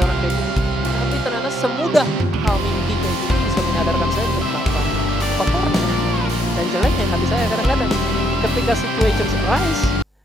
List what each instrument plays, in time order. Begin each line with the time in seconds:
Already playing: clean electric guitar F3 C4 F4
0.01 fingered electric bass C2, clean electric guitar C3, distorted electric guitar C3 G3 C4, lead electric guitar F5, kick, crash
0.29 clean electric guitar C3, crash
0.56 fingered electric bass C2, clean electric guitar C4, kick, crash
0.83 distorted electric guitar C3 G3 C4, clean electric guitar F4, crash
1.11 clean electric guitar G4, crash
1.37 clean electric guitar C5
1.66 clean electric guitar G4
1.93 clean electric guitar C4, snare
2.07 high tom
2.20 clean electric guitar F4, mid tom
2.34 floor tom
2.47 fingered electric bass F1, distorted electric guitar F2 C3 F3 G3 C4 F4, kick, open hi-hat
2.75 distorted electric guitar F3 G3 C4 F4
2.89 distorted electric guitar F3 G3 C4 F4
3.01 distorted electric guitar F2 C3 F3 G3 C4 F4, open hi-hat
3.29 fingered electric bass F1, distorted electric guitar F3 G3 C4 F4, lead electric guitar C5, kick
3.43 distorted electric guitar F3 G3 C4 F4, muted distorted electric guitar stroke
3.56 fingered electric bass E1, distorted electric guitar C3 G3 C4 E4 G4 C5, snare, open hi-hat
3.70 distorted electric guitar C4 E4 G4 C5
3.98 distorted electric guitar C4 E4 G4 C5
4.12 distorted electric guitar C3 G3 C4 E4 G4 C5, open hi-hat
4.27 muted distorted electric guitar stroke
4.39 distorted electric guitar C4 E4 G4 C5, lead electric guitar E5
4.53 distorted electric guitar C4 E4 G4 C5
4.66 fingered electric bass G1, distorted electric guitar G2 D3 G3 A#3 D4 G4, lead electric guitar E5, kick, open hi-hat
4.93 fingered electric bass G1, distorted electric guitar G3 A#3 D4 G4
5.06 distorted electric guitar G3 A#3 D4 G4
5.19 distorted electric guitar G2 D3 G3 A#3 D4 G4, lead electric guitar D5, open hi-hat
5.46 fingered electric bass A1, distorted electric guitar G3 A#3 D4 G4, kick
5.61 distorted electric guitar G3 A#3 D4 G4, muted distorted electric guitar stroke
5.74 fingered electric bass A#1, distorted electric guitar A#2 F3 A#3 D4 F4 A#4, snare, open hi-hat
5.88 distorted electric guitar A#3 D4 F4 A#4
6.15 distorted electric guitar A#3 D4 F4 A#4
6.28 distorted electric guitar A#2 F3 A#3 D4 F4 A#4, open hi-hat
6.42 muted distorted electric guitar stroke
6.55 distorted electric guitar A#3 D4 F4 A#4
6.69 distorted electric guitar A#3 D4 F4 A#4
6.83 fingered electric bass F1, distorted electric guitar F2 C3 F3 G3 C4 F4, kick, open hi-hat
6.97 snare
7.11 distorted electric guitar F3 G3 C4 F4
7.24 distorted electric guitar F3 G3 C4 F4
7.37 distorted electric guitar F2 C3 F3 G3 C4 F4, open hi-hat
7.64 fingered electric bass F1, distorted electric guitar F3 G3 C4 F4, lead electric guitar E5, kick
7.77 distorted electric guitar F3 G3 C4 F4, muted distorted electric guitar stroke
7.91 fingered electric bass E1, distorted electric guitar C3 G3 C4 E4 G4 C5, snare, open hi-hat
8.05 distorted electric guitar C4 E4 G4 C5
8.32 distorted electric guitar C4 E4 G4 C5
8.45 distorted electric guitar C3 G3 C4 E4 G4 C5, open hi-hat
8.61 muted distorted electric guitar stroke
8.72 distorted electric guitar C4 E4 G4 C5, lead electric guitar G5
8.87 distorted electric guitar C4 E4 G4 C5
8.99 fingered electric bass G1, distorted electric guitar G2 D3 G3 A#3 D4 G4, lead electric guitar G5, kick, open hi-hat
9.15 snare
9.28 fingered electric bass G1, distorted electric guitar G3 A#3 D4 G4
9.41 distorted electric guitar G3 A#3 D4 G4
9.53 distorted electric guitar G2 D3 G3 A#3 D4, lead electric guitar F5, open hi-hat
9.57 distorted electric guitar G4
9.83 fingered electric bass G1, distorted electric guitar G3 A#3 D4 G4, kick
9.96 distorted electric guitar G3 A#3 D4 G4, muted distorted electric guitar stroke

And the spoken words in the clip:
orang kayak gitu. Tapi ternyata semudah hal mimpi kayak gitu bisa menyadarkan saya betapa kotornya dan jeleknya hati saya kadang-kadang. Ketika situations arise,